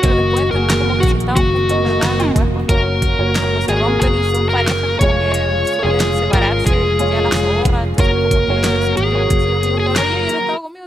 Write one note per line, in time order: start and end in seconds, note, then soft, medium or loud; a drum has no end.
0.00 0.50 F#1 medium
0.00 2.66 D#3 medium
0.00 4.97 A#3 medium
0.00 0.44 A#3 medium
0.00 0.48 F#4 medium
0.00 2.65 F#4 medium
0.00 0.44 F#4 medium
0.00 kick medium
0.00 closed hi-hat medium
0.05 0.44 D#5 medium
0.37 closed hi-hat medium
0.51 1.00 F#1 medium
0.51 1.47 A#3 medium
0.51 1.47 F#4 medium
0.51 0.98 A#4 medium
0.55 1.48 G#4 medium
0.70 snare medium
0.70 closed hi-hat medium
1.00 1.34 A#1 medium
1.00 1.10 F#4 medium
1.00 kick medium
1.00 closed hi-hat medium
1.20 closed hi-hat soft
1.36 1.99 F#1 medium
1.36 2.31 F#4 medium
1.36 kick medium
1.36 closed hi-hat medium
1.69 2.49 A#3 medium
1.69 2.50 F#4 medium
1.69 2.50 D#5 medium
1.69 closed hi-hat medium
1.86 snare soft
2.03 2.34 F#1 medium
2.03 snare loud
2.03 closed hi-hat medium
2.20 closed hi-hat soft
2.36 2.67 F1 medium
2.36 kick medium
2.36 closed hi-hat medium
2.69 3.15 F#1 medium
2.69 10.59 C#3 medium
2.69 3.09 A#3 medium
2.69 4.98 F#4 medium
2.69 3.09 F#4 medium
2.69 3.64 A#4 medium
2.69 3.10 C#5 medium
2.69 kick loud
2.69 closed hi-hat medium
3.02 kick medium
3.02 closed hi-hat medium
3.18 3.65 F#1 medium
3.18 3.72 A#3 medium
3.18 3.72 F#4 medium
3.18 3.72 C#5 medium
3.35 snare medium
3.35 closed hi-hat medium
3.68 3.99 G#1 medium
3.68 3.99 G#4 medium
3.68 closed hi-hat medium
3.85 4.91 A#3 medium
3.85 4.92 F#4 medium
3.85 4.92 A#4 medium
4.01 4.97 F#1 medium
4.01 4.49 G#4 medium
4.01 kick medium
4.01 closed hi-hat medium
4.35 closed hi-hat medium
4.49 4.96 A#4 medium
4.68 snare medium
4.68 closed hi-hat medium
4.99 5.63 F1 medium
4.99 5.68 G#3 medium
4.99 7.96 G#3 medium
4.99 7.96 F4 medium
4.99 5.68 F4 medium
4.99 5.31 C#5 medium
4.99 5.68 C#5 medium
4.99 kick medium
4.99 closed hi-hat medium
5.32 5.84 C#5 medium
5.32 closed hi-hat medium
5.67 closed hi-hat medium
5.83 6.30 F1 medium
5.83 6.77 G#3 medium
5.83 6.77 F4 medium
5.83 6.29 G#4 medium
5.83 6.78 C#5 medium
6.00 snare medium
6.00 closed hi-hat medium
6.33 6.64 G#1 medium
6.33 6.65 A#4 medium
6.33 kick medium
6.33 closed hi-hat medium
6.66 7.29 F1 medium
6.66 7.61 G#4 medium
6.66 kick medium
6.66 closed hi-hat medium
6.99 7.79 G#3 medium
6.99 7.80 F4 medium
6.99 7.80 C#5 medium
6.99 closed hi-hat medium
7.32 7.63 F1 medium
7.32 snare loud
7.32 closed hi-hat medium
7.65 7.96 F1 medium
7.65 kick loud
7.65 closed hi-hat medium
7.97 8.44 F#1 medium
7.97 10.59 F#3 medium
7.97 10.59 A#3 medium
7.97 8.38 A#3 medium
7.97 8.38 F#4 medium
7.97 8.97 A#4 medium
7.97 8.39 C#5 medium
7.97 kick loud
7.97 closed hi-hat medium
8.31 kick medium
8.31 closed hi-hat medium
8.48 8.94 F#1 medium
8.48 9.02 A#3 medium
8.48 9.02 F#4 medium
8.48 9.02 C#5 medium
8.64 snare medium
8.64 closed hi-hat medium
8.97 9.29 G#1 medium
8.97 9.76 G#4 medium
8.97 closed hi-hat medium
9.13 10.20 A#3 medium
9.13 10.21 F#4 medium
9.13 10.21 C#5 medium
9.30 10.26 F#1 medium
9.30 kick medium
9.30 closed hi-hat medium
9.63 closed hi-hat medium
9.80 9.97 G#4 medium
9.96 10.59 A#4 medium
9.96 snare medium
9.96 closed hi-hat medium
10.29 closed hi-hat medium